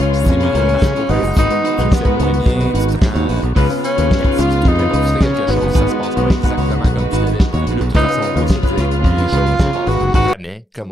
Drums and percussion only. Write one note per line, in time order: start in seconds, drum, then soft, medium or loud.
0.00 closed hi-hat medium
0.14 closed hi-hat soft
0.26 kick loud
0.26 closed hi-hat medium
0.40 closed hi-hat soft
0.55 closed hi-hat medium
0.69 closed hi-hat soft
0.82 kick loud
0.82 snare loud
0.96 closed hi-hat soft
1.09 open hi-hat medium
1.23 closed hi-hat soft
1.37 kick loud
1.37 closed hi-hat medium
1.50 closed hi-hat soft
1.65 closed hi-hat medium
1.79 closed hi-hat soft
1.92 kick loud
1.92 snare loud
2.05 kick medium
2.05 closed hi-hat soft
2.19 closed hi-hat medium
2.34 closed hi-hat soft
2.46 kick loud
2.46 closed hi-hat medium
2.60 closed hi-hat soft
2.75 closed hi-hat medium
2.88 closed hi-hat soft
3.02 kick loud
3.02 snare loud
3.15 closed hi-hat soft
3.29 open hi-hat medium
3.42 closed hi-hat soft
3.56 kick medium
3.56 closed hi-hat medium
3.70 closed hi-hat soft
3.84 closed hi-hat medium
3.98 closed hi-hat medium
4.11 kick loud
4.11 snare loud
4.24 kick medium
4.24 closed hi-hat soft
4.38 closed hi-hat medium
4.52 closed hi-hat soft
4.65 kick loud
4.65 closed hi-hat medium
4.79 closed hi-hat soft
4.93 closed hi-hat medium
5.07 closed hi-hat soft
5.21 kick loud
5.21 snare loud
5.34 closed hi-hat soft
5.48 open hi-hat medium
5.61 closed hi-hat soft
5.75 kick loud
5.75 closed hi-hat medium
5.89 closed hi-hat soft
6.03 closed hi-hat medium
6.17 closed hi-hat soft
6.30 kick medium
6.30 snare loud
6.43 kick medium
6.43 closed hi-hat soft
6.58 open hi-hat medium
6.71 closed hi-hat soft
6.84 kick loud
6.84 closed hi-hat medium
6.98 closed hi-hat soft
7.13 closed hi-hat medium
7.27 closed hi-hat soft
7.40 kick loud
7.40 snare loud
7.54 closed hi-hat soft
7.67 closed hi-hat medium
7.81 closed hi-hat soft
7.95 kick loud
7.95 closed hi-hat medium
8.08 closed hi-hat soft
8.22 closed hi-hat medium
8.36 closed hi-hat soft
8.50 kick loud
8.50 snare loud
8.63 kick medium
8.63 closed hi-hat soft
8.77 snare soft
8.77 closed hi-hat medium
8.91 closed hi-hat soft
9.04 kick loud
9.04 closed hi-hat medium
9.18 closed hi-hat soft
9.33 closed hi-hat medium
9.46 closed hi-hat soft
9.60 kick loud
9.60 snare loud
9.73 closed hi-hat soft
9.86 open hi-hat medium
10.00 closed hi-hat soft
10.14 kick loud
10.14 closed hi-hat medium
10.28 closed hi-hat soft